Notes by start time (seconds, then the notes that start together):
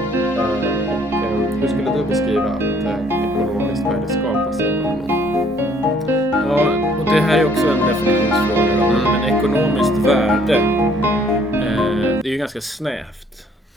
Already playing: C#2 D#3 F4 C5 G#5
0.13 C4 F4 C5
0.38 C4 F4 F5 D#6
0.63 D#3 D#4 F4 G#4
0.87 C#3 F4 D#5 G#5
1.12 F3 F4 G#5
1.37 C4 F4 G#4 F5
1.61 C3 C#4 F4 C#5
1.86 D#3 F4 D#5 G#5
2.11 C4 C5
2.36 C4 F5 D#6
2.60 D#3 D#4 G#4
2.85 C#3 D#5 G#5
3.10 F3 F4 G#5
3.35 C4 G#4 F5
3.60 C3 C#4 C#5
3.85 D#3 D#5 G#5
4.09 C4 C5
4.34 C4 F5 D#6
4.59 D#3 D#4 G#4
4.84 C#3 D#5 G#5
5.09 F3 F4 G#5
5.34 C4 G#4 F5
5.58 C3 C#4 C#5
5.83 D#3 D#5 G#5
6.08 C4 C5
6.33 C#2 D#4 F4 C5 G#5 F6
6.57 F3 F4 G#4
6.82 D#3 F4 F5 G#5
7.07 G#3 F4 G#4 C6
7.31 D#4 F4 G#4 F5
7.56 C3 D#4 F4 D#5
7.80 F3 F4 D#5 C6
8.06 C4 D#4 F4 C5
8.30 D#4 F4 G#5 F6
8.55 F3 F4 G#4
8.81 D#3 F4 F5 G#5
9.05 G#3 F4 G#4 C6
9.30 D#4 F4 G#4 F5
9.54 C3 D#4 F4 D#5
9.79 F3 F4 D#5 C6
10.04 C4 D#4 C5
10.29 D#4 G#5 F6
10.54 F3 F4 G#4
10.79 D#3 F5 G#5
11.03 G#3 G#4 C6
11.28 D#4 G#4 F5
11.53 C3 D#4 D#5
11.78 F3 D#5 C6
12.03 C4 D#4 C5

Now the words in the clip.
Eh, och eh, hur skulle du beskriva att eh, ekonomiskt värde skapas i ekonomin? Ja, och det här är också en definitionsfråga då. Men, Mm. men ekonomiskt värde, eh, det är ju ganska snävt.